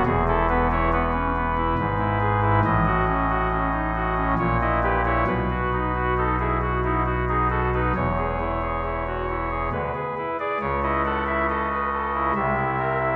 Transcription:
<<
  \new Staff \with { instrumentName = "Pipe organ" } { \time 3/4 \key e \major \tempo 4 = 68 << { gis'16 a'16 b'16 cis''16 b'2 | dis''2 cis''16 dis''16 b'16 cis''16 | b'4 a'16 gis'16 fis'16 e'16 fis'16 gis'16 a'16 b'16 | cis''2 b'8. d''16 |
cis''16 dis''16 fis''16 e''16 dis''4 e''4 | } \\ { e,16 e'16 b16 e'16 b16 cis'16 b16 e'16 gis,16 e'16 gis'16 e'16 | a,16 fis'16 cis'16 fis'16 cis'16 dis'16 fis'16 cis'16 ais,16 e'16 g'16 e'16 | b,16 fis'16 dis'16 fis'16 dis'16 e'16 r16 dis'16 r16 dis'16 fis'16 dis'16 | e,16 gis'16 e'16 gis'16 e'16 fis'16 e'16 gis'16 d16 gis'16 e'16 gis'16 |
cis16 e'16 a'16 e'16 a'16 b'16 a'16 e'16 c16 e'16 bes'16 e'16 | } >> }
  \new Staff \with { instrumentName = "Pipe organ" } { \clef bass \time 3/4 \key e \major e,,2 gis,,4 | a,,2 ais,,4 | b,,2. | e,,2 d,16 r8. |
cis,2 c,4 | }
>>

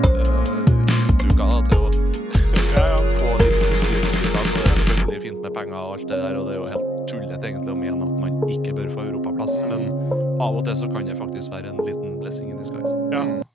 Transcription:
<<
  \new Staff \with { instrumentName = "Kalimba" } { \time 4/4 \key des \major \tempo 4 = 143 c''1 | aes'2~ aes'8 des''8 r4 | bes'1 | aes'2~ aes'8 des''8 r4 |
c''1 | aes'2~ aes'8 des''8 r4 | c''1 | aes'2~ aes'8 des''8 r4 | }
  \new Staff \with { instrumentName = "Ambient pad" } { \time 4/4 \key des \major <aes bes des'>1 | <ges f' aes' bes'>1~ | <ges f' aes' bes'>1 | <des c' f' ees''>1~ |
<des c' f' ees''>1~ | <des c' f' ees''>1~ | <des c' f' ees''>1 | <bes, aes des' c''>1 | }
  \new Staff \with { instrumentName = "808-style bass" } { \clef bass \time 4/4 \key des \major bes,,4 r8 bes,4 bes,,8 bes,,4 | ges,,4 r8 ges,,4 ges,,4. | ges,,2. ges,,4 | r1 |
r1 | r1 | r1 | r1 | }
  \new DrumStaff \with { instrumentName = "Drums" } \drummode { \time 4/4 <hh bd>8 hh8 hh8 <hh bd>8 <hh sn>8 <hh bd>16 <hh ss>16 <hh bd>8 hh8 | <hh bd>8 hh8 hh8 <hh bd>8 <hh sn>8 <hh bd>16 hh16 hh8 hh8 | <hh bd sn>16 sn16 <hh sn>16 sn16 <hh sn>16 sn16 <hh sn>16 sn16 <hh sn>16 sn16 <hh sn>16 sn16 <hh bd sn>16 sn16 <hh sn>16 sn16 | r4 r4 r4 r4 |
r4 r4 r4 r4 | r4 r4 r4 r4 | r4 r4 r4 r4 | r4 r4 r4 r4 | }
>>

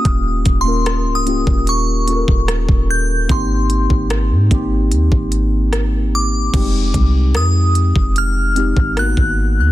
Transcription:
<<
  \new Staff \with { instrumentName = "Synth bell" } { \time 4/4 \key f \minor \tempo 4 = 74 \tuplet 3/2 { ees'''4 c'''8~ c'''8 ees'''4 } des'''4. g'''8 | c'''2. r8 d'''8~ | d'''4 ees'''4 f'''4 ges'''4 | }
  \new Staff \with { instrumentName = "Synth keys" } { \time 4/4 \key f \minor <bes des' f' g'>8 r16 <bes des' f' bes'>8 r16 <bes des' f' g'>8. r16 <bes des' f' a' bes'>4 r8 | <bes c' ees' g'>8 r16 <bes c' ees' g'>8 r16 <bes c' ees' g'>4~ <bes c' ees' g'>16 r4 r16 | <g aes c' ees' g'>4~ <g aes c' ees' g'>16 r4 r16 <aes c' ees' g'>8 <bes ces' ees' ges'>8. r16 | }
  \new Staff \with { instrumentName = "808-style bass" } { \clef bass \time 4/4 \key f \minor ees,,8 ees,,8. des,,8 ees,,4 ees,,8 ees,,8. | aes,,8. aes,,8 aes,16 aes,,8 ees,16 aes,,4.~ aes,,16 | f,,8 c,8 f,8. f,,4 aes,,8 aes,,8 ees,16 | }
  \new DrumStaff \with { instrumentName = "Drums" } \drummode { \time 4/4 <hh bd>8 <hh bd>8 <hh ss>8 hh16 bd16 hh8 hh16 bd16 <hh ss>16 bd8. | <hh bd>8 hh16 bd16 <hh ss>8 <hh bd>8 hh16 bd16 hh8 <hh ss>4 | <cymc hh bd>8 <hh bd>8 <hh ss>8 hh16 bd16 hh8 hh16 bd16 <hh ss>16 bd8. | }
>>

